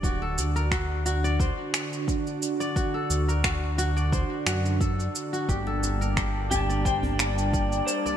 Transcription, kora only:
X:1
M:4/4
L:1/16
Q:"Swing 16ths" 1/4=88
K:Dphr
V:1 name="Kora"
^F A z B F z F d c z6 d | ^F A z B F z F d c z F z A z2 F | G A z B G z G d c z6 d |]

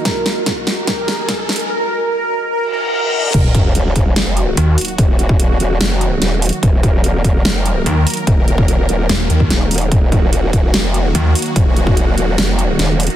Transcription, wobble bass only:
X:1
M:4/4
L:1/8
Q:1/4=146
K:Ebm
V:1 name="Wobble bass" clef=bass
z8 | z8 | E,,,3 E,,, F,,,2 z2 | E,,,3 E,,, F,,,2 E,,, z |
E,,,3 E,,, F,,,2 z2 | E,,,3 E,,, z2 E,,,2 | E,,,3 E,,, F,,,2 z2 | E,,,3 E,,, F,,,2 E,,, z |]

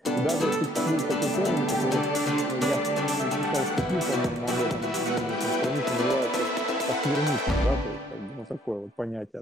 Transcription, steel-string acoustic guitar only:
X:1
M:4/4
L:1/16
Q:1/4=129
K:G
V:1 name="Steel-string acoustic guitar"
[G,,G,B,DA]3 [G,,G,B,DA] z2 [G,,G,B,DB] z2 [G,,G,B,DA]3 [G,,G,B,DA]4 | [D,G,A,DA]3 [D,G,A,DA] z2 [D,G,A,DB] z2 [D,G,A,DA]3 [D,G,A,DA]4 | [G,EBf]3 [G,EFB] z2 [G,EFd] z2 [G,EFB]3 [G,EB]4 | [A,,A,CEB]3 [A,,A,CEB] z2 [A,,A,CEc] z2 [A,,A,CEB]3 [A,,A,CEB]4 |
[A,DGB]2 z12 z2 |]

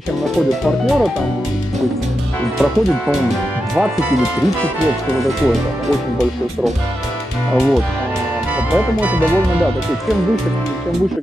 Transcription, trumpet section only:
X:1
M:4/4
L:1/8
Q:"Swing" 1/4=215
K:Ador
V:1 name="Trumpet section"
z8 | z8 | [K:Glyd] [EA=cf] [=CFAe]2 z [EAcf]3 [=FBdg]- | [=FBdg] [FBda]3 [Ad=fb] [Adf=c']2 z |
[G=ceb] [Fcea]2 [EAcf]2 [=CFAe]2 [CGAd]- | [=CGAd]4- [CGAd] z3 | [DAB=f] [DABe]2 z [DABf]3 [=FBdg]- | [=FBdg] [FBda]3 [Ad=fb] [Adf=c']2 z |
[Ad=fb] [=FBda]2 [DABf]2 [DABe]2 [=C^FAd]- | [=CFAd]6- [CFAd] z |]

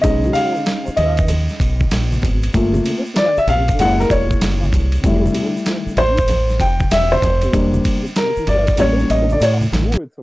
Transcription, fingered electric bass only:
X:1
M:4/4
L:1/8
Q:"Swing 16ths" 1/4=96
K:F
V:1 name="Fingered electric bass" clef=bass
=B,,, z2 ^D,,2 B,,, _B,,, ^G,,, | G,,, z2 B,,, ^F,,, E,,, F,,, C,, | F,,, z2 A,,,2 F,,, E,,, F,,, | E,,, z2 G,,, A,,, A,,, A,, A,,, |]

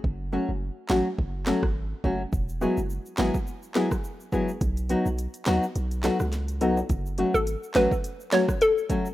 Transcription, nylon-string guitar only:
X:1
M:4/4
L:1/16
Q:"Swing 16ths" 1/4=105
K:F#dor
V:1 name="Nylon-string guitar"
z2 [F,A,CF] z3 [F,A,CF] z3 [F,A,CF] z3 [F,A,CF] z | z2 [F,B,EG] z3 [F,B,EG] z3 [F,B,EG] z3 [F,B,EG] z | z2 [F,B,DF] z3 [F,B,DF] z3 [F,B,DF] z3 [F,B,DF] z | z2 [F,A,CF] z3 [F,A,CF] z3 [F,A,CF] z3 [F,A,CF] z |]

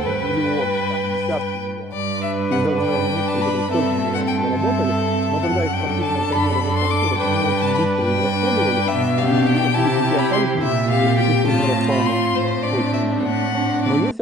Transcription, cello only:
X:1
M:6/8
L:1/8
Q:3/8=69
K:G
V:1 name="Cello" clef=bass
G,,4- G,, z | G,,3 G,,3 | G,,3 G,,3 | F,,3 F,,3 |
G,,3 G,,3 | [K:C] B,,3 C,3 | _B,,3 A,,3 | A,,3 A,,3 |]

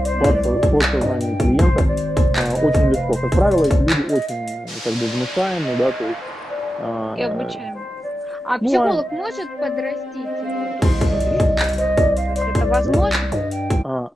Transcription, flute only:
X:1
M:4/4
L:1/16
Q:1/4=156
K:Cm
V:1 name="Flute"
c3 d4- d z2 e2 g4 | c3 d4- d z2 e4 f2 | c3 d4- d z2 e2 f4 | c3 d4- d z2 e4 f2 |
c3 d4- d z2 e2 g4 | c3 d4- d z2 e4 f2 | c3 d4- d z2 e2 f4 | c3 d4- d z2 e4 f2 |
c3 d4- d z2 e2 g4 |]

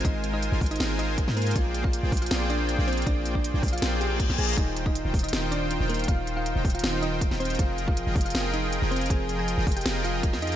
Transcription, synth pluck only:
X:1
M:4/4
L:1/16
Q:1/4=159
K:Eb
V:1 name="Synth pluck"
[Ee]2 z [Ee]3 z [Ee]2 z [Ee]3 z [B,B] z | [Ff]2 z [Ff]3 z [Ff]2 z [Dd]3 z [Cc] z | [Dd]2 z [Dd]3 z [Ff]2 z [Gg]3 z [Aa] z | [Ee]2 z [Ee]3 z [Ee]2 z [Dd]3 z [B,B] z |
[Ff]2 z [Ff]3 z [Ff]2 z [Ee]3 z [Cc] z | [Ff]2 z [Ff]3 z [Ff]2 z [Ee]3 z [Cc] z | [Aa]2 z [Aa]3 z [Gg]2 z [Ff]3 z [Ee] z |]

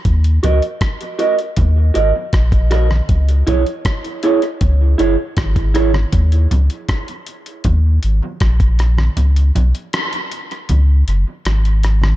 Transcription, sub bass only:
X:1
M:4/4
L:1/16
Q:1/4=79
K:Ebphr
V:1 name="Sub bass" clef=bass
E,,2 D,, z4 z E,,2 A,,, z B,,,4 | D,,2 C,, z4 z D,,2 G,,, z A,,,4 | E,,2 D,, z4 z E,,2 A,,, z B,,,4 | D,,2 C,, z4 z D,,2 G,,, z A,,,4 |]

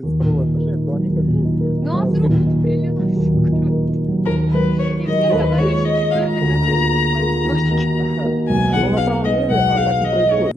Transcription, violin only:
X:1
M:4/4
L:1/16
Q:1/4=114
K:Ebm
V:1 name="Violin"
z16 | z16 | B2 c2 d2 e2 c2 d2 e2 f b- | b12- b2 z2 |
a2 g2 f2 e2 g2 f2 e2 d e |]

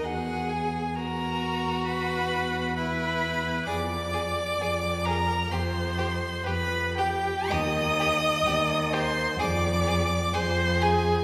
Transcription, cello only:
X:1
M:4/4
L:1/8
Q:1/4=65
K:Elyd
V:1 name="Cello" clef=bass
E,,8 | [K:Fdor] F,,2 F,,2 F,,2 F,,2 | E,,2 E,,2 F,,2 F,,2 |]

